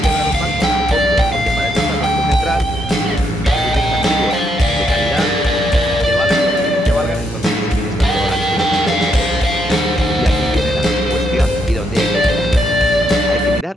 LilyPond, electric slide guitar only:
\new Staff \with { instrumentName = "Electric slide guitar" } { \time 4/4 \key g \minor \tempo 4 = 106 g''8 f''8 g''8 d''8 g''16 f''4~ f''16 g''8~ | g''4. r8 <ees'' g''>8 <ees'' g''>8 <ees'' g''>8 <c'' f''>8 | <d'' f''>8 <d'' f''>8 <bes' d''>8 <bes' d''>8 <bes' d''>8 d''4.~ | d''8 r4. <bes' g''>8 <bes' g''>8 <bes' g''>8 <d'' f''>8 |
<c'' f''>8 <c'' f''>8 <ees' c''>8 <ees' c''>8 <ees' c''>8 c''4.~ | c''8 r8 c''16 d''16 c''8 d''2 | }